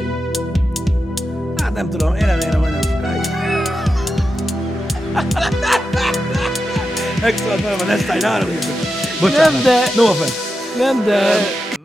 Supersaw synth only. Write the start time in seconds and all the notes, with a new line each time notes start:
Already playing: B4
2.21 E5
2.62 E5
3.04 F#5
5.52 B4
5.93 B4
6.35 B4
8.83 E5
9.24 D#5
9.66 B4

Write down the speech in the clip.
így. Hát nem tudom, én remélem, hogy nem sokáig. Megszállt belem a Nesztály, ne haragudjatok. Bocsánat. Nem, de- No offense. Nem, de Öm,